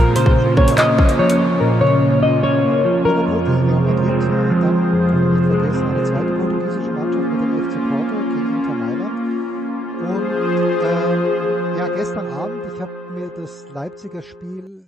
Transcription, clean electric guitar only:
Already playing: A#2
0.15 C#3
0.57 A#3
0.78 C#4
0.99 A#3
1.19 F3
1.60 A#2
1.82 C#3
2.23 A#3
2.43 C#4
2.64 A#3
2.85 F3
3.26 F2
3.47 C3
3.88 G#3
4.09 C4
4.29 G#3
4.50 F3
4.92 F2
5.12 C3
5.54 G#3
5.74 C4
5.95 G#3
6.16 F3

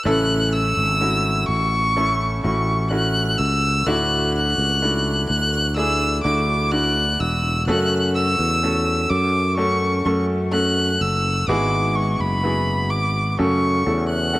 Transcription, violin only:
0.06 F#6
0.53 E6
1.49 C#6
2.44 C#6
2.91 F#6
3.38 E6
3.86 F#6
4.35 F#6
5.30 F#6
5.77 E6
6.24 D6
6.71 F#6
7.20 E6
7.68 F#6
8.15 E6
9.10 D6
9.57 C#6
10.05 C#6
10.52 F#6
11.01 E6
11.48 D6
11.95 C#6
12.20 B5
12.91 D6
13.31 D6
13.37 C#6
14.09 F#6

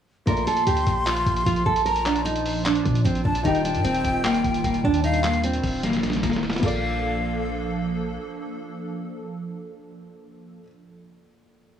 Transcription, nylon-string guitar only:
0.27 A#4
0.47 A4
0.67 G4
1.07 F4
1.46 F4
1.66 A4
1.85 A#4
2.06 D4
2.25 D#4
2.66 D4
3.05 C4
3.25 D4
3.45 D#4
3.65 D4
3.84 C4
4.24 A#3
4.64 A#3
4.85 D4
5.04 D#4
5.24 A#3
5.44 C4
5.84 A#3
6.23 A#3
6.63 A#3

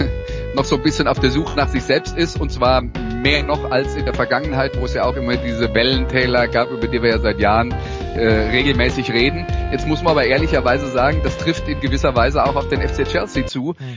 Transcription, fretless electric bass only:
0.00 F#1
0.28 G#1
0.58 F#1
0.87 F1
1.17 F#1
1.46 F#1
2.06 F#1
2.36 F#1
2.65 G#1
2.95 F#1
3.25 C#2
3.85 C#2
4.44 C#2
4.74 C#2
5.03 C#2
5.33 C#2
5.62 B1
5.93 C2
6.22 C2
6.82 C2
7.12 C2
7.41 D2
7.71 C2
8.01 E1
8.30 F1
8.60 F1
9.19 F1
9.49 F1
9.78 G1
10.08 F1
10.38 E1
10.97 E1
11.57 E1
11.87 E1
12.16 E1
12.46 E1
12.76 F1
13.35 F1

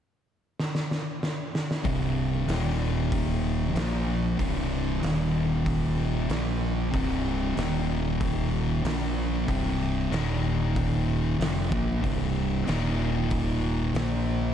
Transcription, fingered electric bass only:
1.85 C1
2.47 D#1
3.74 A#1
4.39 C1
5.03 D#1
6.29 A#1
6.94 C1
7.56 D#1
8.83 A#1
9.48 C1
10.11 D#1
11.39 F1
11.72 A#1
12.04 C1
12.67 D#1
13.94 A#1

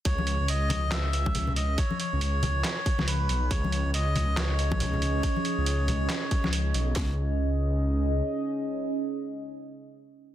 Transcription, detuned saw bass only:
0.05 C#2
0.40 C#2
0.92 C#2
2.13 C#2
2.99 C#2
3.29 B1
3.51 C#2
3.85 C#2
4.37 C#2
5.58 C#2
6.44 C#2
6.74 B1
6.96 C#2

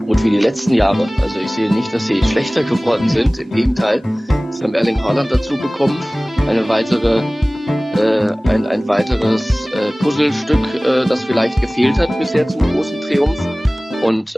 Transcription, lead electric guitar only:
0.94 G4
1.08 A4
2.12 E4
2.25 D4
2.51 E4
2.78 E4
4.86 G5
4.98 E5
5.11 D#5
5.25 D5
5.38 C5
5.51 D5
5.64 C5
5.77 A4
5.89 G4
6.02 A4
6.15 G4
6.28 E4
6.41 D4
6.54 E4
6.66 D4
9.00 G5
9.14 E5
9.27 D5
9.41 D5
9.53 C5
9.66 D5
9.78 C5
9.91 A4
10.03 G4
10.17 A4
10.30 G4
10.42 E4
10.55 D4
10.69 E4
10.82 G4
12.64 D5
13.67 E5
13.93 D5
14.06 C5

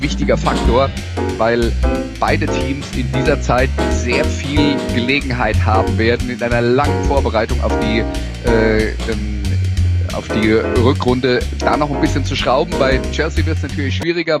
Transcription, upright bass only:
0.00 A#1
0.65 F#2
0.75 F2
0.86 C#2
0.95 F2
1.28 C#2
1.62 B1
1.95 A1
2.27 G1
2.59 D2
2.92 C2
3.26 B1
3.58 C#2
3.91 D#2
4.23 E2
4.56 G#2
4.88 F#2
5.08 muted upright bass stroke
5.19 C#2
5.31 B1
5.43 G#1
5.52 F2
5.86 F#2
5.97 F2
6.08 C#2
6.19 G#2
6.51 A#2
6.83 F#2
7.16 D#2
7.49 C#2
7.82 B1
8.14 A#1
8.46 G#1
8.78 A#1
9.11 B1
9.44 F#2
9.77 F2
10.10 D#2
10.43 E2
10.75 F#2
11.08 D#2
11.29 muted upright bass stroke
11.40 C#2
11.74 A#1
12.05 F#1
12.39 G#1
12.72 B1
13.04 C#2
13.36 F2
13.69 F#2

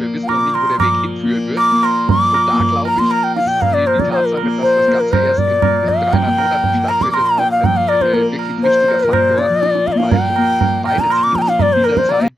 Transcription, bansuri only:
0.23 F5
0.28 D6
0.50 D6
0.54 C6
0.79 D6
1.58 D6
1.84 C6
2.10 D6
2.86 A#5
2.99 C6
3.11 A#5
3.23 G5
3.36 F5
3.48 G5
3.61 F5
3.74 D5
3.87 C5
4.00 D5
4.12 C5
4.25 A#4
4.62 C5
5.01 A#4
5.12 C5
5.38 D5
5.89 F5
6.13 G5
6.89 A#5
7.02 D6
7.11 C6 D6
7.26 A#5
7.39 G5
7.51 F5
7.65 G5
7.77 F5
7.89 D5
8.02 C5
8.14 A#4
8.63 C5
9.00 A#4
9.12 C5
9.38 D5
9.87 F5
9.92 D5
9.98 F5
10.12 G5
10.87 G5
11.00 A#5
11.12 C6
11.23 D6
11.35 G5 A#5
11.42 A#5
11.49 F5
11.62 D5
11.73 C5
11.85 A#4
11.98 C5
12.10 D5
12.22 F5

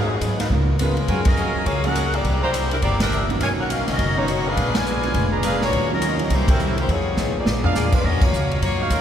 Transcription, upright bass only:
Already playing: G#2
0.21 G#2
0.50 C#2
1.08 F#2
1.55 muted upright bass stroke
1.66 C#2
2.24 C2
2.83 G1
3.41 B1
3.88 C2
3.98 F#1
4.57 A#1
5.14 F1
5.73 D#2
6.30 C2
6.88 F2
7.16 A1
7.46 A#1
7.75 E2
8.04 D#2
8.33 C#2
8.61 F#2
8.90 D#2

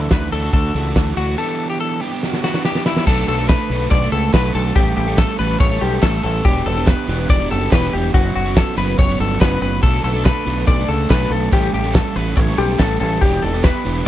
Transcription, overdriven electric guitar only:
Already playing: D3 E3 A3 D4 F#4
0.32 E3 A3 D4 F#4
0.42 A3 D4 F#4
0.74 E3 A3 D4 F#4
0.94 E3 A3 D4 F#4
1.16 E3 A3 D4 F#4
1.37 E3 B3 D4 G4
2.01 E3 B3 D4 G4
2.12 B3 D4 G4
2.44 E3 B3 D4 G4
2.65 E3 B3 D4 G4
2.86 E3 B3 D4 G4
3.07 F#3 A3 D4 A4
3.39 A3 D4 A4
3.71 B2 F#3 A3 D4 A4
4.02 A3 D4 A4
4.34 F#3 A3 D4 A4
4.75 G3 A3 C#4 A4
5.07 G3 A3 C#4 A4
5.39 A2 E3 G3 A3 C#4 A4
5.71 G3 A3 C#4 A4
6.02 G3 A3 C#4 A4
6.44 E3 B3 D4 G4
6.76 B3 D4 G4
7.07 E3 B3 D4 G4
7.40 B3 D4 G4
7.72 E3 B3 D4 G4
8.14 F#3 B3 C#4 F#4
8.44 F#3 B3 C#4 F#4
8.76 F#2 C#3 F#3 B3 C#4 F#4
9.08 F#3 B3 C#4 F#4
9.39 F#3 B3 C#4 F#4
9.82 F#3 A3 D4 A4
10.14 A3 D4 A4
10.45 B2 F#3 A3 D4 A4
10.77 A3 D4 A4
11.09 F#3 A3 D4 A4
11.52 G3 A3 C#4 A4
11.84 G3 A3 C#4 A4
12.15 A2 E3 G3 A3 C#4 A4
12.47 G3 A3 C#4 A4
12.79 G3 A3 C#4 A4
13.21 E3 B3 D4 G4
13.53 B3 D4 G4
13.85 E3 B3 D4 G4

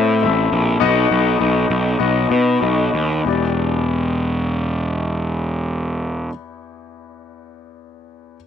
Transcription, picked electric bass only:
Already playing: A2
0.24 A1
0.52 A#1
0.81 B1
1.11 B1
1.41 B1
1.70 B1
2.00 B1
2.31 B2
2.62 B1
2.94 D#2
3.26 E1

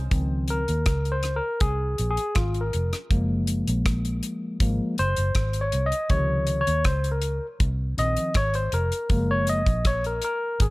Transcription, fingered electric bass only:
0.12 C#2
0.69 D#2
0.87 C#2
1.62 C2
1.99 A#1
2.36 G#1
2.74 F1
3.11 F#1
3.68 A#1
4.61 G#1
4.99 F#1
5.18 F#1
5.35 G#1
5.73 C2
6.11 C#2
6.67 D#2
6.86 C#2
7.61 C2
7.98 A#1
8.36 G#1
8.73 F1
9.10 F#1
9.67 A#1
10.61 G#1

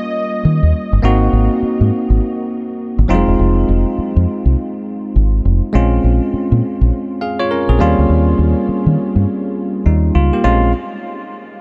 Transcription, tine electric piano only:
Already playing: G3 A#3 C#4 F4
1.02 A#3 C4 D#4 F#4
3.08 F#3 C4 D#4 F4
3.15 G#3
5.73 G#3 C4 C#4 F4
7.21 G#4 F5
7.39 F4 C#5
7.51 C#4 A#4
7.69 C4 G#4
7.79 G3 A#3 C#4 F4
9.86 G3 D#4
10.15 F4
10.33 A#3 G4
10.44 G#3 C4 C#4 F4

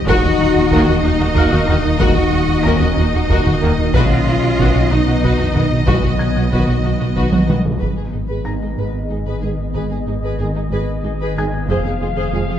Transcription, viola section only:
0.09 F#4
0.24 F#4
0.40 F#4
0.56 F#4
0.73 F#4
0.88 F#4
1.04 F#4
1.20 F#4
1.36 F#4
1.52 F#4
1.69 F#4
2.00 F#4
2.16 F#4
2.32 F#4
2.50 F#4
2.66 F#4
2.82 F#4
2.99 F#4
3.15 F#4
3.31 F#4
3.47 F#4
3.63 F#4
3.94 F#4
4.10 F#4
4.26 F#4
4.42 F#4
4.58 F#4
4.75 F#4
4.91 F#4
5.07 F#4
5.23 F#4
5.39 F#4
5.54 F#4
5.87 F#4
6.03 F#4
6.19 F#4
6.36 F#4
6.52 F#4
6.69 F#4
6.85 F#4
7.01 F#4
7.16 F#4
7.34 F#4
7.50 F#4
7.82 G#4
7.97 G#4
8.15 G#4
8.30 G#4
8.47 G#4
8.63 G#4
8.79 G#4
9.10 G#4
9.27 G#4
9.42 G#4
9.76 G#4
9.92 G#4
10.09 G#4
10.24 G#4
10.41 G#4
10.56 G#4
10.72 G#4
11.04 G#4
11.21 G#4
11.38 G#4
11.69 G#4
11.85 G#4
12.01 G#4
12.16 G#4
12.31 G#4
12.48 G#4

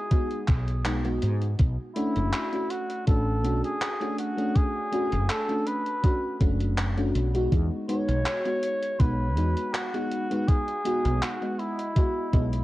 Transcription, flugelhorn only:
Already playing: G#4
1.96 E4
2.71 F#4
3.08 A4
3.65 G#4
4.19 F#4
4.56 G#4
5.30 A4
5.67 B4
7.89 C#5
9.00 B4
9.74 F#4
10.48 G#4
11.23 F#4
11.60 E4

